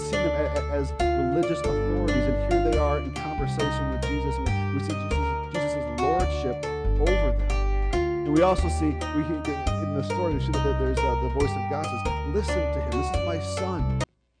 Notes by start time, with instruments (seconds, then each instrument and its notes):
Already playing: upright bass D2, cuban tres A4
0.13 cuban tres D4
0.56 cuban tres A4
0.99 upright bass D2, cuban tres F4
1.43 cuban tres D5
1.64 upright bass G1, cuban tres A4
2.08 cuban tres D4
2.51 cuban tres F4
2.73 upright bass D2, cuban tres D5
3.16 cuban tres G4
3.38 upright bass C2
3.59 cuban tres D#4
4.02 cuban tres A#4
4.46 upright bass G2, cuban tres G4
4.90 cuban tres D#5
5.11 upright bass D2, cuban tres A#4
5.54 cuban tres D4
5.98 cuban tres F#4
6.19 upright bass D2, cuban tres D5
6.63 cuban tres A4
6.84 upright bass G1
7.07 cuban tres D4
7.50 cuban tres G4
7.93 upright bass D2, cuban tres F4
8.36 cuban tres D5
8.58 upright bass D#2, cuban tres G4
9.01 cuban tres D#4
9.45 cuban tres G4
9.66 upright bass G2, cuban tres D#5
10.10 cuban tres A#4
10.31 upright bass C2
10.54 cuban tres D#4
10.97 cuban tres A#4
11.40 upright bass G2, cuban tres G4
11.84 cuban tres D#5
12.05 upright bass D2, cuban tres A#4
12.48 cuban tres D4
12.92 cuban tres F#4
13.14 upright bass F#2, cuban tres D5
13.57 cuban tres A4
13.79 upright bass C2
14.01 cuban tres D#4